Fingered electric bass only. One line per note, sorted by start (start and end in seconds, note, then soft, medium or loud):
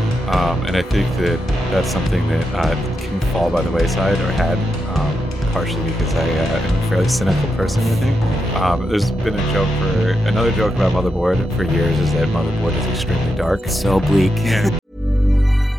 0.11 0.32 B0 medium
0.34 0.50 D1 medium
0.52 0.78 B0 medium
0.91 1.07 B0 loud
1.10 1.25 B0 medium
1.27 1.48 B0 medium
1.49 2.03 B0 loud
2.07 2.39 A1 loud
2.43 2.63 B0 medium
2.64 2.81 D1 medium
2.83 3.09 B0 medium
3.22 3.38 B0 loud
3.41 3.57 B0 medium
3.59 3.79 B0 medium
3.79 4.34 B0 loud
4.38 4.71 A1 loud
4.74 4.95 B0 medium
4.95 5.12 D1 loud
5.13 5.40 B0 medium
5.42 5.96 A1 loud
6.00 6.10 D1 medium
6.11 6.65 B0 loud
6.69 7.02 A1 loud
7.05 7.26 B0 medium
7.28 7.44 D1 medium
7.45 7.72 B0 medium
7.75 8.29 A1 medium
8.33 8.43 D1 medium
8.45 8.60 B0 loud
8.62 8.89 B0 medium
9.02 9.18 B0 medium
9.20 9.36 B0 medium
9.38 9.91 D1 medium
9.95 10.32 A1 loud
10.36 10.63 B0 loud
10.64 10.74 B0 medium
10.75 10.92 B0 loud
10.92 11.20 B0 medium
11.33 11.50 B0 medium
11.50 11.67 B0 medium
11.67 12.22 D1 loud
12.27 12.65 A1 medium
12.67 12.95 B0 loud
12.97 13.07 B0 medium
13.07 13.24 B0 loud
13.26 13.53 B0 medium
13.67 13.83 B0 medium
13.85 14.01 B0 medium
14.02 14.23 D1 loud
14.26 14.69 A1 loud
14.73 14.79 E1 medium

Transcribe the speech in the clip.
um, and I think that that's something that uh, can fall by the wayside or had, um, partially because I uh, am a fairly cynical person. I think um, there's been a joke for another joke about motherboard for years is that motherboard is extremely dark. So bleak.